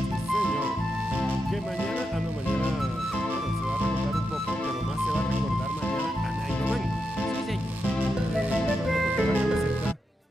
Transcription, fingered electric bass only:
0.10 A1
0.77 A1
1.11 C2
1.45 A1
2.12 A1
2.46 C2
2.79 A1
3.46 A1
3.80 C2
4.14 A1
4.81 A1
5.14 C2
5.48 A1
6.16 A1
6.49 C2
6.83 A1
7.50 A1
7.83 C2
8.17 A1
8.84 E2
9.18 C2
9.52 E1

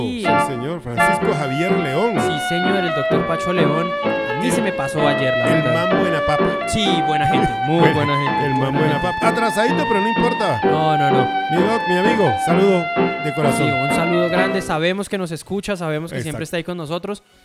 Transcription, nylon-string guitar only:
0.23 F3 A3 D4
0.95 F3 A3 D4
1.20 F3 G3 C4 G4
1.68 F3 G3 C4 G4
2.15 D3 A3 C4 F#4
2.62 D3 A3 C4 F#4
3.10 D3 F3 A#3 D4 G4
3.56 D3 F3 A#3 D4 G4
4.04 E3 A3 C#4 E4
4.51 E3 A3 C#4 E4
4.99 D3 A3 D4 F4
5.44 D3 A3 D4 F4
5.91 D3 F3 A#3 D4 G4
6.38 D3 F3 A#3 D4 G4
6.84 C3 E3 G3 C4 E4
7.33 C3 E3 G3 C4 E4
7.80 C3 E3 G3 C4 E4
8.26 C3 E3 G3 C4 E4
8.74 C3 F3 A3 C4 F4
9.21 C3 F3 A3 C4 F4
9.67 F3 A#3 C#4 F4
10.16 F3 A#3 C#4 F4
10.62 D3 G3 B3 D4 G4
11.09 D3 G3 B3 D4 G4
11.57 C3 E3 G3 D4 E4
12.03 C3 E3 G3 D4 E4
12.48 F3 G3 C4 G4
12.96 F3 G3 C4 G4
13.42 D3 A#3 C4 F4
13.88 D3 A#3 C4 F4
14.35 E3 G3 C4

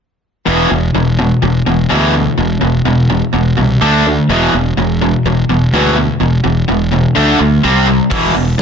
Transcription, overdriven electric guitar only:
0.46 E2 B2 E3
0.70 E2 B2
0.95 E2 B2
1.19 E2 B2
1.42 E2 B2
1.66 E2 B2
1.89 E2 B2 E3
2.14 E2 B2
2.38 E2 B2
2.61 E2 B2
2.85 E2 B2
3.10 E2 B2
3.34 E2 B2
3.58 E2 B2
3.81 D3 A3 D4
4.07 D3 A3
4.29 E2 B2 E3
4.54 E2 B2
4.77 E2 B2
5.01 E2 B2
5.26 E2 B2
5.49 E2 B2
5.74 E2 B2 E3
5.97 E2 B2
6.21 E2 B2
6.44 E2 B2
6.68 E2 B2
6.92 E2 B2
7.15 D3 A3 D4
7.39 D3 A3
7.63 C3 G3 C4
7.87 C3 G3
8.10 E2 B2 E3
8.35 E2 B2
8.58 E2

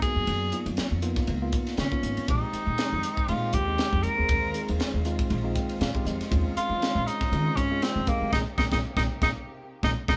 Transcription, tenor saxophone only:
0.02 G#4
1.80 C#4
2.30 D#4
3.29 F4
3.54 G4
4.03 A#4
6.57 F4
7.07 D#4
7.57 C#4
7.83 C4
8.08 A#3
8.33 D#4
8.58 D#4
8.72 D#4
8.97 D#4
9.23 D#4
9.84 D#4
10.09 D#4

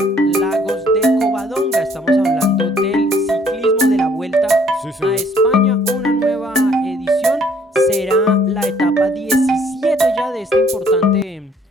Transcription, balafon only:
Already playing: B4
0.00 G4
0.18 D4
0.35 G4
0.53 E5
0.69 B4
0.86 A4
1.03 C4 E5
1.21 F5
1.56 G4
1.73 E5
2.08 C4 D5
2.25 F5
2.42 G3
2.60 B4
2.77 G4
2.94 D4
3.12 G4
3.29 E5
3.47 B4
3.64 A4
3.81 C4
3.99 G5
4.33 D5
4.51 E5
4.68 B5
5.02 G4
5.37 A4
5.54 G3
5.88 B4
6.05 D4
6.22 D5
6.56 C4
6.73 G5
7.07 D5
7.24 E5
7.41 B5
7.76 G4 C5
8.11 A4
8.27 G3
8.63 B4
8.80 D4
8.97 D5
9.32 C4
9.49 G5
9.83 D5
10.00 E5
10.18 B5
10.52 G4 C5
10.87 A4
11.03 G3

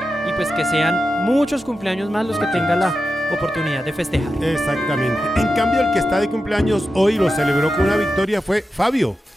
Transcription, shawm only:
0.02 D#5
0.11 D5
0.51 F5
2.32 D#5
2.41 G5
2.53 F5
2.84 D#5
2.95 D5
3.38 D#5
3.48 D5
3.55 C5
3.67 D5
4.55 D5
4.75 C5
4.97 D5
5.18 D#5
5.36 F5
7.18 D#5
7.28 G5
7.38 F5
7.68 D#5 F5
7.75 D5 D#5

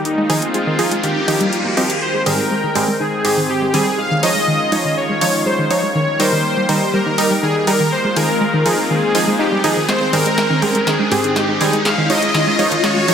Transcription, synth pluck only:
0.18 G#3
0.30 D#3
0.54 G#3
0.67 D#3
0.91 G#3
1.03 D#3
1.28 D#3
1.40 G3
1.65 A#3
1.77 C4
2.14 G#3
2.26 D#3
2.51 G#3
2.64 D#3
2.88 G#3
3.00 D#3
3.25 G#3
3.37 D#3
3.62 G#3
3.74 D#3
3.98 G#3
4.11 D#3
4.36 G#3
4.48 D#3
4.72 G#3
4.85 D#3
5.09 G#3
5.21 D#3
5.46 G#3
5.59 D#3
5.83 G#3
5.95 D#3
6.20 G3
6.32 D#3
6.57 G3
6.69 D#3
6.94 G3
7.06 D#3
7.31 G3
7.43 D#3
7.67 G3
7.80 D#3
8.04 G#3
8.16 D#3
8.41 G#3
8.54 D#3
8.78 G#3
8.90 D#3
9.15 G#4
9.27 G#3
9.39 D#4
9.52 G3
9.64 D#3
9.76 D#3
9.88 G#3
10.01 G#3
10.13 D#3
10.26 G#3
10.38 G#3
10.50 D#3
10.62 G#3
10.75 G#3
10.87 D#3
10.99 G#3
11.11 G#3
11.24 D#3
11.36 G#3
11.49 G#3
11.61 D#3
11.73 G#3
11.85 G#3
11.98 D#3
12.10 G#3
12.22 G#3
12.34 D#3
12.47 G#3
12.59 G#3
12.72 D#3
12.84 G#3
12.96 G#3
13.08 D#3

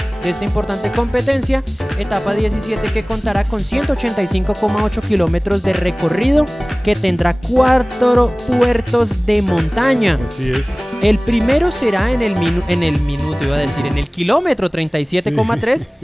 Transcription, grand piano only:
0.12 A3 G4 A4 C5 G5
0.23 A3 G4 A4 C5 F#5
0.60 A3 G4 A4 C5 E5
0.71 A3 G4 A4 C5 E5
0.84 A3 G4 A4 C5 F#5
1.80 D3 F#4 A4 C5 D5
2.04 D3 F#4 A4 C5 F#5
2.15 D3 F#4 A4 C5 E5
2.52 D3 F#4 A4 C5 D5
2.63 D3 F#4 A4 C5 D5
2.76 D3 F#4 A4 C5 E5
3.72 G3 G4 B4 D5 E5
3.96 G3 G4 B4 D5 A5
4.07 G3 G4 B4 D5 G5
4.44 G3 G4 B4 D5 E5
4.55 G3 G4 B4 D5 E5
4.68 G3 G4 B4 D5 G5
5.64 E3 G4 B4 D5 E5
5.88 E3 G4 B4 D5 G5
5.99 E3 G4 B4 D5 F#5
6.36 E3 G4 B4 D5 E5
6.47 E3 G4 B4 D5 E5
6.60 E3 G4 B4 D5 F#5
7.56 A3 G4 A4 C5 E5
7.80 A3 G4 A4 C5 G5
7.91 A3 G4 A4 C5 F#5
8.28 A3 G4 A4 C5 E5
8.39 A3 G4 A4 C5 E5
8.52 A3 G4 A4 C5 F#5
9.48 D3 F#4 A4 C5 D5
9.72 D3 F#4 A4 C5 F#5
9.83 D3 F#4 A4 C5 E5
10.20 D3 F#4 A4 C5 D5
10.68 D3 F#4 A4 C5 E5
10.79 G3 G4 B4 D5 G5
11.40 G3 G4 B4 D5 E5
11.64 G3 G4 B4 D5 A5
11.75 G3 G4 B4 D5 G5
12.12 G3 G4 B4 D5 E5
12.23 G3 G4 B4 D5 E5
12.36 G3 G4 B4 D5 G5
13.32 E3 G4 B4 D5 E5
13.56 E3 G4 B4 D5 G5
13.67 E3 G4 B4 D5 F#5

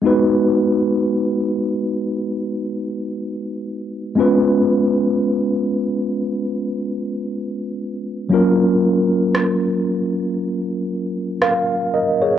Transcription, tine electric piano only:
0.02 G#3 B3 D#4 F#4
0.06 B4
4.15 G#3 B3 C#4 F4
4.20 B4
8.29 F#3 A#3 C#4 F4
8.34 A#4
11.42 A#4 F5
11.94 A#4 D#5
12.22 G#4 C#5

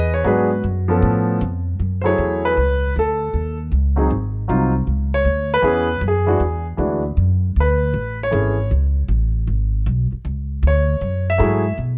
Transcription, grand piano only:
Already playing: G#4 B4 D#5
0.14 C#5
0.24 F#3 B3 D4 F#4 G#4 B4
0.88 F3 B3 C#4 A4
2.01 F#3 A3 E4 C5
2.06 G#4 C#5
2.45 B4
2.99 A4
3.96 F#3 C4 D#4 G#4
4.48 F#3 C4 D#4 F4
5.14 C#5
5.54 B4
5.62 E3 B3 C#4 G#4
6.08 G#4
6.26 E3 G#3 D4 F#4
6.77 E3 G#3 D4 F#4
7.60 B4
8.23 C#5
8.31 E3 A3 C#4 G#4
10.67 C#5
11.30 E5
11.38 F#3 A3 E4 G#4

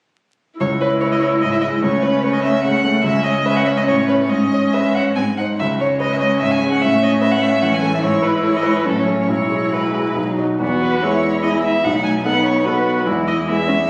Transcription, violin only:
0.60 C#5
0.80 B4
1.01 C#5
1.12 D#5
1.19 C#5
1.41 D#5
1.52 E5
1.61 D#5
1.81 C#5
2.02 B4
2.22 C#5
2.33 D#5
2.43 E5
2.64 F#5
3.03 E5
3.24 D#5
3.46 E5
3.56 F#5
3.65 E5
3.77 D#5
3.87 C#5
4.08 B4
4.20 C#5
4.30 D#5
4.72 E5
4.95 F#5
5.15 G#5
5.37 F#5
5.59 E5
5.80 C#5
6.00 D#5
6.12 E5
6.18 D#5
6.40 E5
6.51 G#5
6.70 F#5
6.81 E5
7.03 D#5
7.21 E5
7.31 F#5
7.41 E5
7.62 F#5
7.73 G#5
7.94 E5
8.01 C#5
8.23 B4
8.43 C#5
8.56 D#5
8.66 C#5
8.76 B4
8.87 A4
8.99 C#5
9.19 C#5
9.31 C#5
9.73 B4
10.80 B4
11.02 C#5
11.43 D#5
11.63 E5
11.84 F#5
12.04 G#5
12.25 F#5
12.44 C#5
12.65 B4
13.27 D#5
13.49 E5

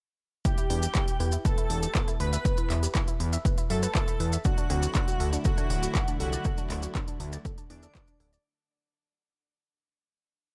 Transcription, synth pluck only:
0.45 E4 E5
0.58 E4 E5
0.70 D4 D5
0.83 G4 G5
0.95 E4 E5
1.08 G4 G5
1.20 B4 B5
1.33 E4 E5
1.45 B4 B5
1.58 E4 E5
1.70 G4 G5
1.83 G4 G5
1.95 B3 B4
2.08 E4 E5
2.20 B4 B5
2.33 E5 E6
2.45 B4 B5
2.58 E4 E5
2.70 E5 E6
2.83 G4 G5
2.95 E4 E5
3.08 E4 E5
3.20 E4 E5
3.33 E5 E6
3.45 B4 B5
3.58 E4 E5
3.70 E5 E6
3.83 B4 B5
3.95 E4 E5
4.08 E4 E5
4.20 B4 B5
4.33 E5 E6
4.45 D4 D5
4.58 D4 D5
4.70 C4 C5
4.83 F#4 F#5
4.95 D4 D5
5.08 F#4 F#5
5.20 A4 A5
5.33 D4 D5
5.45 A4 A5
5.58 D4 D5
5.70 F#4 F#5
5.83 F#4 F#5
5.95 A3
6.08 D4 D5
6.20 A4 A5
6.33 D5 D6
6.45 A4 A5
6.58 D4 D5
6.70 D5 D6
6.83 F#4 F#5
6.95 D4 D5
7.08 D4 D5
7.20 D4 D5
7.33 D5 D6
7.45 A4 A5
7.58 D4 D5
7.70 D5 D6
7.83 A4 A5
7.95 D4
8.08 D4 D5
8.20 A4 A5
8.33 D5 D6

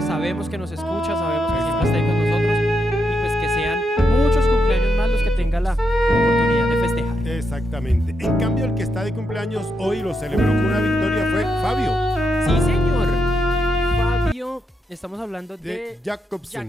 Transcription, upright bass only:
Already playing: E2
1.48 A#1
1.82 A1
3.64 muted upright bass stroke
3.99 E1
6.10 A#1
7.90 E2
8.24 A1
10.37 G#1
12.49 F1
13.91 A1
14.26 G1

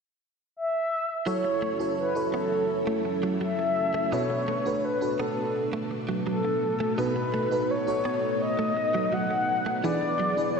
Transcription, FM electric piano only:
1.26 E4 F#4 A4 C#5
1.79 E4 F#4 A4 C#5
2.15 E4 F#4 A4 C#5
4.12 B2 D4 F#4 A4 B4
4.65 D4 F#4 A4 B4
5.01 D4 F#4 A4 B4
6.97 B2 D#4 F#4 A4 B4
7.51 D#4 F#4 A4 B4
7.87 D#4 F#4 A4 C#5
9.83 E3 D4 E4 G#4 B4
10.37 D4 E4 G#4 B4

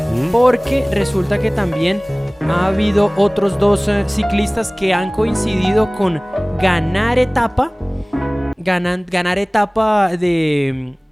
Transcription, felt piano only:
Already playing: D#5
0.60 D#5
0.65 C#5
1.01 A#4
1.36 B4
1.72 C#5
4.23 F5
4.94 G#5
5.64 F#5
6.33 D5 D#5
6.59 F#5

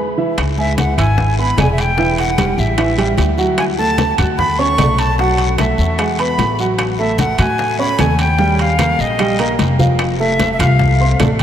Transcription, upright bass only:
0.38 C#2
0.98 G#1
1.58 E1
2.58 A1
3.18 D2
4.19 D2
4.78 B1
5.78 E2
6.38 A1
7.39 A2
7.99 D#2
8.99 A#1
9.59 F1
10.59 C2
11.20 A1

